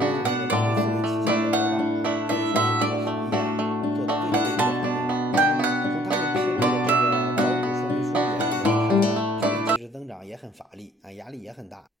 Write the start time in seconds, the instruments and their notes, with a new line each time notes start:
Already playing: five-string banjo D3, steel-string acoustic guitar B3 D4 F#4
0.00 steel-string acoustic guitar C#3, five-string banjo B3 D4 F#4
0.24 steel-string acoustic guitar B2, five-string banjo D4, mandolin F#5
0.50 steel-string acoustic guitar A2 E4, five-string banjo D3, mandolin D5
0.77 steel-string acoustic guitar A3, five-string banjo D4
1.04 five-string banjo A3
1.27 steel-string acoustic guitar A3 D4 E4, five-string banjo A3 D4 E4, mandolin D5
1.53 five-string banjo A3, mandolin F#5
1.79 steel-string acoustic guitar D4
2.04 five-string banjo A3 D4 E4
2.29 five-string banjo D4, steel-string acoustic guitar E4, mandolin E5
2.54 steel-string acoustic guitar A2 F#4, five-string banjo D3, mandolin E5
2.81 steel-string acoustic guitar A3, five-string banjo D4, mandolin D5
3.07 five-string banjo A3
3.32 steel-string acoustic guitar A3 D4 F#4, five-string banjo A3 D4 F#4
3.59 five-string banjo A3
3.83 steel-string acoustic guitar D4
4.08 five-string banjo A3 D4 F#4
4.32 five-string banjo D4, steel-string acoustic guitar E4, mandolin F#5
4.45 steel-string acoustic guitar F#4
4.57 steel-string acoustic guitar B2 F#4, five-string banjo D3, mandolin A5
4.83 steel-string acoustic guitar B3, five-string banjo D4
5.09 five-string banjo B3
5.33 steel-string acoustic guitar B3 D4 F#4, five-string banjo B3 D4 F#4
5.37 mandolin G5
5.59 five-string banjo B3
5.64 mandolin F#5
5.84 steel-string acoustic guitar D4
6.10 five-string banjo B3 D4 F#4, mandolin F#5
6.34 five-string banjo D4, steel-string acoustic guitar F#4
6.58 steel-string acoustic guitar B2 F#4, five-string banjo D3
6.62 mandolin D5
6.85 steel-string acoustic guitar B3, five-string banjo D4, mandolin E5
7.12 five-string banjo B3
7.37 steel-string acoustic guitar B3 D4 F#4, five-string banjo B3 D4 F#4, mandolin F#5
7.63 five-string banjo B3
7.89 steel-string acoustic guitar D4
8.15 five-string banjo B3 D4 F#4
8.39 five-string banjo D4, steel-string acoustic guitar E4, mandolin F#5
8.51 steel-string acoustic guitar F#4
8.64 steel-string acoustic guitar A2 E4, five-string banjo D3, mandolin D5
8.90 steel-string acoustic guitar G3, five-string banjo D4
9.02 steel-string acoustic guitar A3
9.16 five-string banjo A3
9.42 five-string banjo A3 D4 E4, steel-string acoustic guitar A3 D4 E4, mandolin D5
9.67 five-string banjo A3, mandolin E5